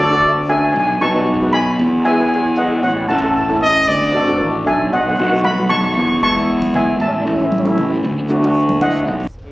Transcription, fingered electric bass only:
0, 0, Header, 1, 2, 480
1, 0, Start_track
1, 0, Tempo, 519931
1, 699, Time_signature, 4, 2, 24, 8
1, 8562, End_track
2, 0, Start_track
2, 0, Title_t, "Fingered electric bass"
2, 0, Program_c, 0, 33
2, 0, Note_on_c, 0, 38, 105
2, 663, Note_off_c, 0, 38, 0
2, 699, Note_on_c, 0, 35, 98
2, 916, Note_off_c, 0, 35, 0
2, 937, Note_on_c, 0, 35, 98
2, 1622, Note_off_c, 0, 35, 0
2, 1655, Note_on_c, 0, 40, 109
2, 2582, Note_off_c, 0, 40, 0
2, 2624, Note_on_c, 0, 33, 91
2, 2839, Note_off_c, 0, 33, 0
2, 2864, Note_on_c, 0, 33, 102
2, 3546, Note_off_c, 0, 33, 0
2, 3592, Note_on_c, 0, 38, 108
2, 3804, Note_off_c, 0, 38, 0
2, 3833, Note_on_c, 0, 32, 83
2, 4044, Note_off_c, 0, 32, 0
2, 4071, Note_on_c, 0, 33, 82
2, 4283, Note_off_c, 0, 33, 0
2, 4319, Note_on_c, 0, 35, 82
2, 4527, Note_off_c, 0, 35, 0
2, 4555, Note_on_c, 0, 35, 92
2, 4766, Note_off_c, 0, 35, 0
2, 4794, Note_on_c, 0, 35, 100
2, 5471, Note_off_c, 0, 35, 0
2, 5508, Note_on_c, 0, 40, 105
2, 6428, Note_off_c, 0, 40, 0
2, 6462, Note_on_c, 0, 33, 101
2, 6679, Note_off_c, 0, 33, 0
2, 6710, Note_on_c, 0, 33, 100
2, 7389, Note_off_c, 0, 33, 0
2, 7428, Note_on_c, 0, 38, 106
2, 8348, Note_off_c, 0, 38, 0
2, 8376, Note_on_c, 0, 35, 92
2, 8562, Note_off_c, 0, 35, 0
2, 8562, End_track
0, 0, End_of_file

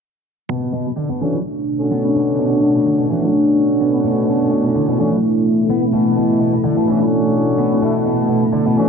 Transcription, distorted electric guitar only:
0, 0, Header, 1, 2, 480
1, 0, Start_track
1, 0, Key_signature, 2, "minor"
1, 0, Tempo, 472441
1, 510, Time_signature, 4, 2, 24, 8
1, 9025, End_track
2, 0, Start_track
2, 0, Title_t, "Distorted electric guitar"
2, 0, Program_c, 0, 30
2, 510, Note_on_c, 0, 47, 91
2, 739, Note_off_c, 0, 47, 0
2, 750, Note_on_c, 0, 47, 92
2, 858, Note_off_c, 0, 47, 0
2, 989, Note_on_c, 0, 50, 74
2, 1097, Note_off_c, 0, 50, 0
2, 1113, Note_on_c, 0, 47, 69
2, 1223, Note_off_c, 0, 47, 0
2, 1229, Note_on_c, 0, 52, 70
2, 1337, Note_off_c, 0, 52, 0
2, 1947, Note_on_c, 0, 59, 75
2, 2056, Note_off_c, 0, 59, 0
2, 2190, Note_on_c, 0, 47, 69
2, 2419, Note_off_c, 0, 47, 0
2, 2429, Note_on_c, 0, 47, 94
2, 2656, Note_off_c, 0, 47, 0
2, 2668, Note_on_c, 0, 47, 95
2, 2777, Note_off_c, 0, 47, 0
2, 2908, Note_on_c, 0, 50, 78
2, 3017, Note_off_c, 0, 50, 0
2, 3034, Note_on_c, 0, 47, 69
2, 3144, Note_off_c, 0, 47, 0
2, 3149, Note_on_c, 0, 52, 69
2, 3257, Note_off_c, 0, 52, 0
2, 3871, Note_on_c, 0, 59, 78
2, 3978, Note_off_c, 0, 59, 0
2, 4111, Note_on_c, 0, 47, 73
2, 4339, Note_off_c, 0, 47, 0
2, 4349, Note_on_c, 0, 47, 89
2, 4576, Note_off_c, 0, 47, 0
2, 4588, Note_on_c, 0, 47, 93
2, 4697, Note_off_c, 0, 47, 0
2, 4830, Note_on_c, 0, 50, 78
2, 4938, Note_off_c, 0, 50, 0
2, 4958, Note_on_c, 0, 47, 69
2, 5066, Note_off_c, 0, 47, 0
2, 5070, Note_on_c, 0, 52, 69
2, 5178, Note_off_c, 0, 52, 0
2, 5790, Note_on_c, 0, 59, 78
2, 5897, Note_off_c, 0, 59, 0
2, 6028, Note_on_c, 0, 47, 73
2, 6255, Note_off_c, 0, 47, 0
2, 6267, Note_on_c, 0, 47, 97
2, 6497, Note_off_c, 0, 47, 0
2, 6509, Note_on_c, 0, 47, 95
2, 6617, Note_off_c, 0, 47, 0
2, 6749, Note_on_c, 0, 50, 75
2, 6857, Note_off_c, 0, 50, 0
2, 6875, Note_on_c, 0, 47, 72
2, 6984, Note_off_c, 0, 47, 0
2, 6989, Note_on_c, 0, 52, 70
2, 7097, Note_off_c, 0, 52, 0
2, 7709, Note_on_c, 0, 59, 76
2, 7817, Note_off_c, 0, 59, 0
2, 7950, Note_on_c, 0, 47, 70
2, 8179, Note_off_c, 0, 47, 0
2, 8190, Note_on_c, 0, 47, 89
2, 8419, Note_off_c, 0, 47, 0
2, 8429, Note_on_c, 0, 47, 89
2, 8537, Note_off_c, 0, 47, 0
2, 8667, Note_on_c, 0, 50, 77
2, 8776, Note_off_c, 0, 50, 0
2, 8796, Note_on_c, 0, 47, 72
2, 8905, Note_off_c, 0, 47, 0
2, 8911, Note_on_c, 0, 52, 70
2, 9018, Note_off_c, 0, 52, 0
2, 9025, End_track
0, 0, End_of_file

